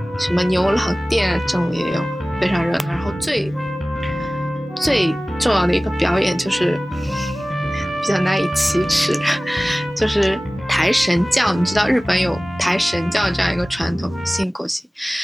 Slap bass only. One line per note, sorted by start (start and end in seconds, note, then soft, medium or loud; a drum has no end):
0.00 0.12 A2 medium
0.14 0.26 F#2 medium
0.27 0.42 E2 medium
0.42 0.55 D2 medium
0.56 1.41 D2 medium
1.45 1.72 C3 medium
1.91 2.03 D3 medium
2.04 muted slap bass stroke soft
2.20 2.32 D2 medium
2.33 2.60 C2 medium
2.79 2.94 D3 medium
2.92 3.07 D2 medium
3.07 3.20 F#2 medium
3.21 muted slap bass stroke soft
3.37 3.64 D3 medium
3.66 muted slap bass stroke soft
3.80 3.95 D2 medium
3.95 4.08 D2 medium
4.09 4.24 A1 medium
4.25 4.53 D3 medium
4.85 4.97 A1 medium
4.98 5.13 D3 loud
5.15 muted slap bass stroke soft
5.27 6.12 D2 medium
6.16 6.43 C3 medium
6.63 6.75 D3 medium
6.76 muted slap bass stroke soft
6.91 7.04 D2 medium
7.05 7.32 C2 medium
7.50 7.65 D3 medium
7.63 7.78 D2 medium
7.81 7.92 F#2 medium
7.93 muted slap bass stroke soft
8.09 8.36 D3 medium
8.39 muted slap bass stroke soft
8.52 8.67 D2 medium
8.68 8.80 D2 medium
8.81 8.96 A1 medium
8.98 9.24 D3 medium
9.56 9.68 A1 medium
9.70 9.85 D3 medium
9.87 muted slap bass stroke soft
9.99 10.26 D2 medium
10.45 10.57 C2 medium
10.58 10.85 C2 medium
11.03 muted slap bass stroke soft
11.16 11.31 D2 loud
11.46 11.73 F#2 medium
11.75 11.90 C2 medium
11.90 muted slap bass stroke soft
12.04 12.34 C2 medium
12.34 12.61 F2 medium
12.63 12.78 F3 medium
12.79 muted slap bass stroke soft
12.93 13.08 F2 medium
13.23 13.51 C2 medium
13.51 13.66 A#1 medium
13.68 muted slap bass stroke soft
13.81 14.44 F2 medium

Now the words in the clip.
什么牛郎店这种也有，非常热闹。然后最最重要的一个表演就是比较难以启齿，就是抬神教。你知道日本有？抬神教这样一个传统，信口信，